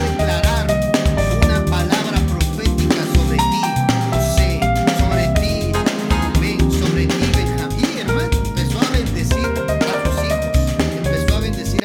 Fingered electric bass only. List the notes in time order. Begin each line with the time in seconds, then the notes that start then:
Already playing: D#2
0.19 D#2
0.43 D2
0.69 C2
1.06 D2
1.17 G#1
1.30 A#1
1.43 D#2
1.67 D#2
2.16 D#2
2.41 D#3
2.78 D#2
3.15 C2
3.76 C3
3.89 A#2
4.13 C2
4.38 C2
4.62 A#1
5.00 G1
5.12 A#1
5.24 C2
5.36 F1
5.62 F1
6.11 D#2
6.35 D#3
6.60 D#3
6.72 D#2
6.84 D#3
6.96 D#2
7.21 F1
7.34 A#1
7.70 G#1
8.08 A#1
8.32 G#1
8.57 C2
8.94 D2
9.06 G#1
9.19 A#1
9.31 D#2
9.68 D2
10.05 D#2
10.30 D2
10.55 C2
10.79 D#2
11.04 C#2
11.16 D#2
11.28 G#1
11.66 G1